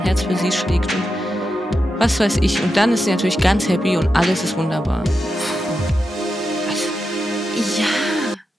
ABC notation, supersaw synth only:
X:1
M:4/4
L:1/16
Q:1/4=144
K:Ab
V:1 name="Supersaw synth"
[A,E_Gce]3 [A,EGce]3 [A,EGcf]2 [A,EGce]2 [A,EGce]2 [A,EGce] [A,EGce]3 | [A,DFcf]3 [A,DFcf]3 [A,DFca]2 [A,DFcf]2 [A,DFcf]2 [A,DFcf] [A,DEBe]3 | [A,DEBe]3 [A,DEBe]3 [A,DEBf]2 [A,DEBe]2 [A,DEBf]4 [A,DEBf]2 | [A,EFce]16- |
[A,EFce]16 |]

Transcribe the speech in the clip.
Herz für sie schlägt und was weiß ich. Und dann ist sie natürlich ganz happy und alles ist wunderbar. Puh. Also, Ja.